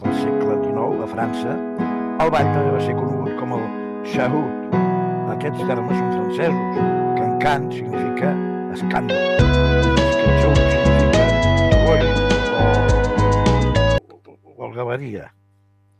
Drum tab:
SH |----------------|----------------|----------------|----------------|
SD |----------------|----------------|----------------|----------------|
BD |----------------|----------------|----------------|----------------|

SH |xx-xxx-xxxxxxxxx|xx-xxx-xxxxxxxxx|
SD |----o-------o---|----o-------o---|
BD |o-------o-------|o-------o-------|